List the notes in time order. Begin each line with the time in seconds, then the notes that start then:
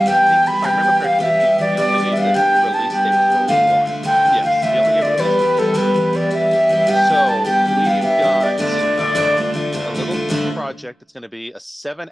0.06 E3 G3 B3 G4 G5
0.27 E3 G3 B3 G4
0.45 E3 G3 B3 G4 B5
0.63 E3 G3 B3 G4 G5
0.82 E3 G3 B3 G4
1.00 E3 G3 B3 G4
1.05 F5
1.19 E3 G3 B3 G4 E5
1.40 E3 G3 B3 G4
1.58 E3 G3 B3 G4 D5
1.77 G3 B3 D4 G4 D5
1.98 G3 B3 D4 G4
2.12 G3 E5
2.17 B3 D4 G4 F5
2.34 G3 B3 D4 G4 G5
2.55 G3 B3 D4 G4
2.72 G3 B3 D4 G4 A5
2.90 G3 B3 D4 G4 G5
3.12 G3 B3 D4 G4
3.30 G3 B3 D4 G4
3.48 D2 A2 D3 A3 D4 F4 F5
3.67 D3 A3 D4 F4
3.86 D3 A3 D4 F4
4.03 D2 A2 D3 A3 D4 F4 G5
4.25 D3 A3 D4 F4
4.43 D3 A3 D4 F4 F5
4.62 D2 A2 D3 A3 D4 F4 E5
4.83 D3 A3 D4 F4
5.01 D3 A3 D4 F4 D5
5.18 E3 G3 B3 G4 B4
5.39 E3 G3 B3 G4
5.57 E3 G3 B3 G4 A4
5.74 E3 G3 B3 G4 B4
5.94 E3 G3 B3 G4
6.13 E3 G3 B3 G4 D5
6.31 E3 G3 B3 G4 E5
6.51 E3 G3 B3 G4
6.69 E3 G3 B3 G4
6.87 G3 B3 D4 G4 G5
7.08 G3 B3 D4 G4
7.26 G3 B3 D4 G4 A5
7.45 G3 B3 D4 G4 G5
7.66 G3 B3 D4 G4 G5
7.84 G3 B3 D4 G4 F5
8.01 G3 B3 D4 G4 E5
8.22 G3 B3 D4 G4
8.40 G3 B3 D4 G4 D5
8.58 D2 A2 D3 A3 D4 F4 D5
8.79 D3 A3 D4 F4
8.98 D3 A3 D4 F4
9.15 D2 A2 D3 A3 D4 F4
9.37 D3 A3 D4 F4
9.54 D3 A3 D4 F4
9.73 D2 A2 D3 A3 D4 F4
9.94 D3 A3 D4 F4
10.11 D3 A3 D4 F4
10.29 D2 A2 D3 A3 D4 F4